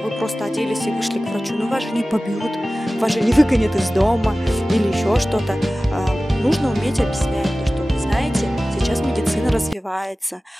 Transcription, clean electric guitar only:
0.00 0.11 E4 medium
0.00 0.10 C5 medium
0.11 0.55 E4 medium
0.11 0.54 C5 medium
0.57 0.81 C4 medium
0.57 0.80 A4 medium
0.80 1.24 A#3 medium
0.80 1.23 G4 medium
1.26 1.49 G3 medium
1.26 1.49 E4 medium
1.49 1.72 A#3 medium
1.49 1.71 G4 loud
1.72 1.95 D4 medium
1.72 1.94 A#4 medium
1.95 2.38 D#4 medium
1.95 2.38 A#4 medium
2.41 2.64 D#4 medium
2.41 2.63 A4 medium
2.64 3.07 A#3 medium
2.64 3.07 G4 medium
3.09 3.33 A3 medium
3.09 3.32 F4 medium
3.32 3.56 C4 medium
3.32 3.55 A4 loud
3.55 3.78 E4 medium
3.55 3.77 C5 medium
3.78 4.21 F4 medium
3.78 4.21 C5 medium
4.24 4.47 C4 medium
4.24 4.46 A4 medium
4.47 4.90 A#3 medium
4.47 4.90 G4 medium
4.93 5.16 A3 medium
4.93 5.16 F4 loud
5.16 5.39 A#3 medium
5.16 5.38 G4 loud
5.39 5.61 D4 medium
5.39 5.60 A#4 medium
5.62 6.05 D4 medium
5.62 6.04 A#4 medium
6.07 6.30 D4 medium
6.07 6.29 A4 medium
6.30 6.73 A#3 medium
6.30 6.73 G4 medium
6.75 6.98 A3 medium
6.75 6.98 F4 medium
6.98 7.21 C4 medium
6.98 7.20 G4 loud
7.21 7.44 E4 medium
7.21 7.43 C5 medium
7.44 7.87 E4 medium
7.44 7.87 C5 medium
7.89 8.12 C4 medium
7.89 8.12 A4 medium
8.12 8.56 A#3 medium
8.12 8.55 G4 medium
8.58 8.81 G3 medium
8.58 8.81 E4 medium
8.81 9.04 A#3 medium
8.81 9.03 G4 loud
9.04 9.27 D4 medium
9.04 9.26 A#4 medium
9.27 9.70 D#4 medium
9.27 9.70 A#4 medium

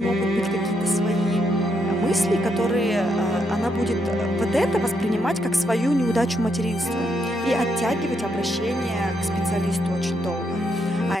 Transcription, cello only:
0.00 0.65 G3 loud
0.64 1.68 G#3 loud
1.66 2.71 G3 loud
2.69 3.74 G#3 loud
3.73 5.79 G3 medium
6.85 7.90 A#3 loud
7.89 8.91 G3 medium
8.92 9.90 G3 medium
10.49 11.01 G#3 medium
11.00 11.15 A#3 loud

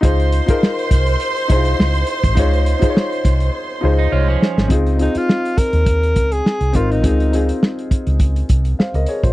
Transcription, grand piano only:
0.01 0.35 D#4 medium
0.01 0.35 F4 medium
0.01 0.36 G#4 medium
0.01 0.37 C5 medium
0.46 1.22 D#4 medium
0.46 1.23 F4 medium
0.46 1.23 G#4 medium
0.46 1.24 A#4 medium
1.48 2.14 D#4 medium
1.48 1.56 E4 medium
1.48 2.15 G#4 medium
1.48 2.16 C5 medium
1.56 2.18 F4 medium
2.35 2.69 D#4 medium
2.35 2.69 F4 medium
2.35 2.70 G#4 medium
2.39 2.71 C#5 medium
2.79 3.55 D#4 medium
2.79 3.56 F4 medium
2.79 3.56 G#4 medium
2.83 2.88 C5 medium
2.90 3.60 C#5 medium
3.81 4.47 D#4 medium
3.81 4.48 F4 medium
3.81 4.48 G#4 medium
3.81 4.49 C5 medium
4.12 4.66 C#5 medium
4.68 4.91 C4 medium
4.68 4.92 D#4 medium
4.68 4.93 F4 medium
4.72 4.93 G#4 medium
4.97 5.85 C4 medium
4.97 5.85 D#4 medium
4.97 5.86 F4 medium
4.97 5.87 G#4 medium
6.73 6.96 C4 medium
6.73 6.96 D#4 medium
6.73 6.97 F4 medium
6.73 6.98 A#4 medium
7.01 7.25 C4 medium
7.01 7.25 D#4 medium
7.01 7.26 F4 medium
7.01 7.27 G#4 medium
7.31 8.19 C4 medium
7.31 8.19 D#4 medium
7.31 8.20 F4 medium
7.31 8.21 G#4 medium
8.79 8.94 C5 soft
8.79 8.94 F5 medium
8.95 9.08 A#4 soft
8.95 9.08 D#5 medium
9.08 9.23 G#4 medium
9.08 9.23 C#5 medium
9.24 9.33 F4 soft
9.24 9.33 C5 medium

